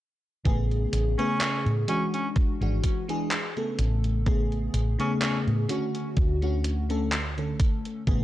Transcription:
0.45 A1 C#3 A3 B3 G#4, kick, closed hi-hat
0.71 closed hi-hat
0.93 A1, closed hi-hat
1.18 C#3 A3 B3 C#4 G#4, closed hi-hat
1.41 clap, closed hi-hat
1.66 A2, closed hi-hat
1.87 E3 G#3 C#4 D4 F#4, closed hi-hat
2.14 C#4, closed hi-hat
2.36 muted fretless electric bass stroke, kick, closed hi-hat
2.61 G#1 E3 G#3 D4 F#4, closed hi-hat
2.83 kick, closed hi-hat
3.08 E3 G#3 D4 G#4, closed hi-hat
3.31 clap, closed hi-hat
3.56 C#3 A3 B3 A4, closed hi-hat
3.79 A1, closed hi-hat
4.04 closed hi-hat
4.26 C#3 A3 B3 G#4, kick, closed hi-hat
4.52 closed hi-hat
4.74 A1, closed hi-hat
4.99 C#3 A3 B3 C#4 G#4, closed hi-hat
5.22 C#4, clap, closed hi-hat
5.47 A2, closed hi-hat
5.68 D3 A3 C#4 F#4, closed hi-hat
5.95 closed hi-hat
6.17 D2, kick, closed hi-hat
6.42 D3 A3 C#4 F#4, closed hi-hat
6.64 closed hi-hat
6.89 D3 A3 C#4 A4, closed hi-hat
7.12 clap, closed hi-hat
7.37 D3 A3 C#4 A4, closed hi-hat
7.60 A1, kick, closed hi-hat
7.85 closed hi-hat
8.07 A1 C#3 A3 B3 G#4, kick, closed hi-hat

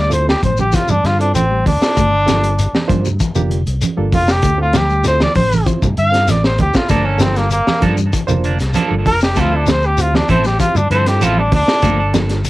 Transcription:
Already playing: D2 G3
0.00 D5
0.09 C4 E4 F4 A4, closed hi-hat, shekere
0.13 C5
0.29 G4, snare
0.43 A1 F3 C5, kick, closed hi-hat, high conga, shekere
0.57 G3 G4, high conga, low conga, shekere
0.72 E3 C4 E4 F4 G4, kick, snare, closed hi-hat, shekere
0.88 G2 D4, high conga, low conga, shekere
1.04 G2 D3 F4, snare, closed hi-hat
1.19 C4 D4 E4 F4 A4, closed hi-hat, shekere
1.35 A1 C4, closed hi-hat, high conga, shekere
1.51 G3
1.66 D2 D4, kick, open hi-hat, high conga, shekere
1.81 C4 E4 F4 A4, snare, shekere
1.97 G1 A3, kick, closed hi-hat, low conga, shekere
2.26 F3 A#3 D4 F4 A4, snare, closed hi-hat, high conga, shekere
2.43 G3, closed hi-hat, shekere
2.59 closed hi-hat, shekere
2.73 muted fingered electric bass stroke, snare, high conga
2.88 G2 F3 A#3 D4 F4 C5, kick, closed hi-hat, high conga, shekere
3.04 G3, low conga, shekere
3.20 E3, kick, closed hi-hat, shekere
3.35 F1 D3 A#3 D4 F4 G4, high conga, low conga, shekere
3.50 D3, closed hi-hat
3.67 C2, closed hi-hat, shekere
3.81 closed hi-hat, high conga, shekere
3.97 G1 G3 A#3 D4 F4 A4
4.12 F1 F4, kick, open hi-hat, high conga, shekere
4.28 G4, snare, shekere
4.42 D2 A3, kick, closed hi-hat, low conga, shekere
4.58 C4 E4 F4 A4
4.73 F3 G4, snare, closed hi-hat, high conga, shekere
4.89 G3, shekere
5.04 C4 E4 F4 A4 C5, snare, closed hi-hat, shekere
5.20 D5, snare, high conga
5.35 A1 F3 C5, kick, open hi-hat, high conga, shekere
5.51 muted clean electric guitar stroke, high conga, low conga, shekere
5.66 E3 C4 E4 F4 C5, kick, closed hi-hat, shekere
5.82 G2 C3, kick, low conga, shekere
5.97 G2 D3 F5, closed hi-hat
6.11 C4 E4 F4 A4, snare, closed hi-hat, shekere
6.28 A1 D5, snare, closed hi-hat, high conga, shekere
6.44 C5, snare
6.58 D2 G4, kick, closed hi-hat, high conga, shekere
6.73 C4 E4 F4 A4, kick, snare, shekere
6.89 G1 F3 A3 A#3 D4 A4, kick, snare, closed hi-hat, low conga, shekere
7.05 A#3 C#4 D4 A4
7.18 F3 A#3 C4 D4 F4 A4, muted clean electric guitar stroke, snare, closed hi-hat, high conga, shekere
7.36 G3 A#3, snare, closed hi-hat, shekere
7.51 A#3, muted clean electric guitar stroke, closed hi-hat, shekere
7.67 muted clean electric guitar stroke, muted fingered electric bass stroke, snare, high conga
7.80 G2 F3 A#3 D4 F4 A4, kick, closed hi-hat, high conga, shekere
7.97 G3, muted clean electric guitar stroke, high conga, shekere
8.13 E3, muted clean electric guitar stroke, kick, closed hi-hat, shekere
8.27 F1 D3 A#3 D4 F4 C5, muted clean electric guitar stroke, high conga, low conga, shekere
8.44 D3 A#3 D4, closed hi-hat
8.59 C2, snare, closed hi-hat, shekere
8.73 F3 A#3 D4 A4, closed hi-hat, high conga, shekere
8.88 G1 G3 A#3 D4 F4 A4
9.06 F1 A#4, kick, open hi-hat, high conga, shekere
9.20 G4, muted clean electric guitar stroke, snare, shekere
9.36 D2 F3 A3 C4 E4 A4, kick, snare, closed hi-hat, low conga, shekere
9.40 F4
9.51 C4 E4 F4 A4, muted clean electric guitar stroke
9.56 D4
9.66 F3, muted clean electric guitar stroke, snare, closed hi-hat, high conga, shekere
9.71 C5
9.82 G4, muted clean electric guitar stroke, shekere
9.97 C4 E4 F4 G4, muted clean electric guitar stroke, closed hi-hat, shekere
10.14 D4, muted clean electric guitar stroke, snare, high conga
10.28 A1 F3 C4 E4 A4 C5, kick, closed hi-hat, high conga, shekere
10.44 G3 G4, muted clean electric guitar stroke, snare, shekere
10.59 E3 C4 E4 F4 G4, muted clean electric guitar stroke, kick, closed hi-hat, shekere
10.75 G2 D3 D4, muted clean electric guitar stroke, low conga, shekere
10.90 G2 D3 F3 C4 E4 A4 C5, closed hi-hat
11.06 C4 E4 F4 G4 A4, muted clean electric guitar stroke, snare, closed hi-hat, shekere
11.21 A1 F3 C4 E4 F4 A4, closed hi-hat, high conga, shekere
11.37 G3 D4
11.52 D2 D4, kick, open hi-hat, high conga, shekere
11.68 C4 E4 F4 A4, muted clean electric guitar stroke, muted fingered electric bass stroke, snare, shekere
11.82 G1 F3 A3 A#3 D4 A4, kick, closed hi-hat, low conga, shekere
11.99 D4 A4, muted clean electric guitar stroke
12.14 F3 A#3 D4 F4 A4, muted clean electric guitar stroke, snare, closed hi-hat, high conga, shekere
12.29 G3, snare, closed hi-hat, shekere
12.45 muted clean electric guitar stroke, closed hi-hat, shekere

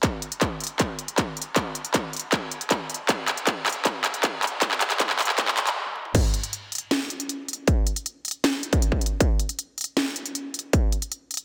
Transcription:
0.03 kick, clap, closed hi-hat
0.22 closed hi-hat
0.32 closed hi-hat
0.41 kick, clap, closed hi-hat
0.60 closed hi-hat
0.64 closed hi-hat
0.67 closed hi-hat
0.79 kick, clap, closed hi-hat
0.99 closed hi-hat
1.08 closed hi-hat
1.18 kick, clap, closed hi-hat
1.37 closed hi-hat
1.42 closed hi-hat
1.56 kick, clap, closed hi-hat
1.75 closed hi-hat
1.85 closed hi-hat
1.94 kick, clap, closed hi-hat
2.13 closed hi-hat
2.17 closed hi-hat
2.19 closed hi-hat
2.32 kick, clap, closed hi-hat
2.51 closed hi-hat
2.61 closed hi-hat
2.70 kick, clap, closed hi-hat
2.90 closed hi-hat
2.94 closed hi-hat
3.09 kick, clap, closed hi-hat
3.28 clap, closed hi-hat
3.37 closed hi-hat
3.47 kick, clap, closed hi-hat
3.66 clap, closed hi-hat
3.69 closed hi-hat
3.72 closed hi-hat
3.85 kick, clap, closed hi-hat
4.04 clap, closed hi-hat
4.14 closed hi-hat
4.23 kick, clap, closed hi-hat
4.43 clap, closed hi-hat
4.47 closed hi-hat
4.62 kick, clap, closed hi-hat
4.71 clap
4.81 clap, closed hi-hat
4.90 clap, closed hi-hat
5.00 kick, clap, closed hi-hat
5.09 clap
5.19 clap, closed hi-hat
5.22 closed hi-hat
5.25 clap, closed hi-hat
5.38 kick, clap, closed hi-hat
5.48 clap
5.57 clap, closed hi-hat
5.67 clap, closed hi-hat
5.86 high tom
5.96 mid tom
6.05 mid tom
6.15 kick, closed hi-hat, crash
6.34 closed hi-hat
6.43 closed hi-hat
6.53 closed hi-hat
6.72 closed hi-hat
6.75 closed hi-hat
6.78 closed hi-hat
6.91 snare, closed hi-hat
7.10 closed hi-hat
7.20 closed hi-hat
7.29 closed hi-hat
7.48 closed hi-hat
7.53 closed hi-hat
7.67 kick, closed hi-hat
7.87 closed hi-hat
7.96 closed hi-hat
8.06 closed hi-hat
8.25 closed hi-hat
8.28 closed hi-hat
8.31 closed hi-hat
8.44 snare, closed hi-hat
8.63 closed hi-hat
8.73 kick, closed hi-hat
8.82 closed hi-hat
8.92 kick
9.01 closed hi-hat
9.06 closed hi-hat
9.20 kick, closed hi-hat
9.39 closed hi-hat
9.49 closed hi-hat
9.59 closed hi-hat
9.78 closed hi-hat
9.81 closed hi-hat
9.84 closed hi-hat
9.97 snare, closed hi-hat
10.16 closed hi-hat
10.26 closed hi-hat
10.35 closed hi-hat
10.54 closed hi-hat
10.59 closed hi-hat
10.73 kick, closed hi-hat
10.92 closed hi-hat
11.02 closed hi-hat
11.12 closed hi-hat
11.31 closed hi-hat
11.34 closed hi-hat
11.37 closed hi-hat

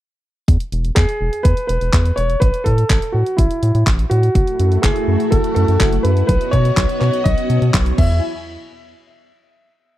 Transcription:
0.48 E2, kick, closed hi-hat
0.60 closed hi-hat
0.72 E1, closed hi-hat
0.85 closed hi-hat
0.95 E2 G#4, kick, clap, closed hi-hat
1.09 closed hi-hat
1.21 E1
1.33 closed hi-hat
1.43 E2 B4, kick, closed hi-hat
1.57 closed hi-hat
1.67 E1 B4, closed hi-hat
1.81 E1, closed hi-hat
1.93 E2, kick, clap, closed hi-hat
2.05 closed hi-hat
2.16 E1 C#5, closed hi-hat
2.30 closed hi-hat
2.40 A1 B4, kick, closed hi-hat
2.54 closed hi-hat
2.64 A2 A4, kick, closed hi-hat
2.78 closed hi-hat
2.90 A1, kick, clap, closed hi-hat
3.02 closed hi-hat
3.12 A2 F#4
3.26 closed hi-hat
3.37 A1 E4, kick, closed hi-hat
3.51 closed hi-hat
3.63 A2, closed hi-hat
3.75 A2, closed hi-hat
3.87 A1, kick, clap, closed hi-hat
3.99 closed hi-hat
4.10 A2 F#4, closed hi-hat
4.23 closed hi-hat
4.35 F#1 A3 E4 F#4, kick, closed hi-hat
4.47 closed hi-hat
4.60 F#2, closed hi-hat
4.72 closed hi-hat
4.82 F#1 G#4, kick, clap, closed hi-hat
4.96 closed hi-hat
5.08 F#2
5.20 closed hi-hat
5.31 F#1 A4, kick, closed hi-hat
5.44 closed hi-hat
5.55 F#2 A4, closed hi-hat
5.68 F#2, closed hi-hat
5.80 F#1, kick, clap, closed hi-hat
5.93 closed hi-hat
6.03 F#2 B4, closed hi-hat
6.17 closed hi-hat
6.27 B1 B3 F#4 B4 C#5 D#5, kick, closed hi-hat
6.41 closed hi-hat
6.51 B2 C#5, kick, closed hi-hat
6.65 closed hi-hat
6.77 B1, kick, clap, closed hi-hat
6.89 closed hi-hat
7.00 B2 C#5, clap, closed hi-hat
7.13 closed hi-hat
7.24 B1 D#5, kick, closed hi-hat
7.38 closed hi-hat
7.50 B2, closed hi-hat
7.62 B2, closed hi-hat
7.74 B1, kick, clap, closed hi-hat
7.86 closed hi-hat
7.98 E2 E4 E5 G#5 B5, kick, crash

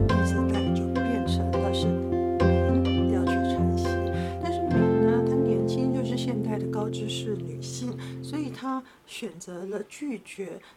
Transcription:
Already playing: G3 A3 C4
0.09 F2 G4 C5
0.38 C4
0.54 D5
0.67 F3
0.96 F4 C5
1.26 F2
1.53 G4 C5
1.83 F3
2.12 F4
2.40 F2 G4 C5
2.69 C4
2.85 D5
2.98 F3
3.27 F4 C5
3.57 F2
3.85 G4 C5
4.14 F3
4.43 F4
4.67 F2 C3 C5
4.74 F3 A3
4.80 C4 A4

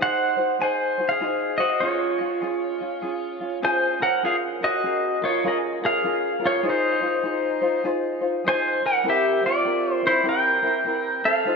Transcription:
0.00 D#4 F#4 G#4 C5 F#5
0.37 D#4 F#4 C5
0.59 D#4 F#4 G#4 C5 G#5
0.98 D#4 F#4 C5
1.09 G#4 F5
1.20 D#4 F#4 G#4 C5
1.58 D#4 F#4 C5 D#5
1.80 C#4 F4 G#4 C#5
2.21 C#4 F4
2.42 C#4 F4 G#4
2.81 C#4 F4
3.02 C#4 F4 G#4
3.41 C#4 F4
3.62 C#4 F4 G#4 C5 G#5
4.00 C#4 A#4 C5 F#5
4.23 C#4 F4 G#4 A#4 F5
4.61 C#4 F#4 A#4 D#5
4.84 C#4 G#4 A#4
5.22 C#4 F4 A#4 C#5
5.44 C#4 F4 G#4 A#4 D#5
5.82 C#4 F4 G#4 A#4
5.86 F5
6.03 C#4 F4 G#4 A#4
6.40 C#4 F4 A#4
6.46 F4 C#5
6.63 D#4 F4 G#4 C5
6.69 D#4 C5
7.01 D#4 F4 C5
7.23 D#4 F4 G#4 C5
7.62 D#4 F4 C5
7.84 D#4 F4 G#4 C5
8.21 D#4 F4 C5
8.44 D#4 F4 G#4 C5
8.49 G#5
8.82 D#4 A#4 C5
8.86 F#5
9.04 C4 E4 G4 A#4
9.09 G4 E5
9.42 C4 A#4
9.46 F4 D5
9.64 C4 G4 A#4
9.93 C5
10.03 C4 E4 A#4 C5
10.07 E4
10.24 C4 E4 G4 A#4
10.29 A#4 G5
10.63 C4 E4 A#4
10.85 C4 E4 G4 A#4
11.25 C4 A4 F5
11.46 D#4 F4 A4 C5

